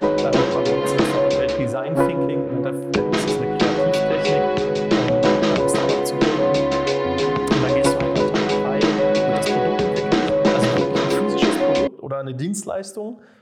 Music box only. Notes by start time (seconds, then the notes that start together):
Already playing: C#5
0.33 G#4
0.66 G#4
0.98 D#4
1.16 C#5
2.95 G#4
3.27 G#4
3.60 D#4
3.78 C#5
4.25 G#4
4.58 G#4
4.91 D#4
5.08 C#5
5.56 G#4
5.88 G#4
6.21 D#4
6.38 C#5
6.86 G#4
7.19 G#4
7.51 D#4
7.69 C#5
8.16 G#4
8.49 G#4
8.81 D#4
8.98 C#5
9.46 G#4
9.79 G#4
10.11 D#4
10.29 C#5
10.76 G#4
11.10 G#4
11.42 D#4
11.60 C#5